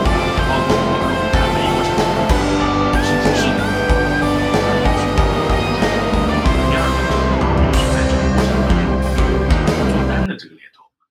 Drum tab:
CC |--------------x-|----------------|----------------|x---------------|
HH |o-o-o-o-o-o-o---|--o-o-o-o-o-o-o-|o-o-o-o-o-o-----|----o---o---o---|
SD |----o-------o---|----o-------o---|----o-------o---|----o-------o---|
T2 |----------------|----------------|--------------o-|----------------|
FT |----------------|----------------|---------------o|----------------|
BD |o-o-----o-----o-|--o-----o-----o-|o-o---o-o-------|o-----o--o-o----|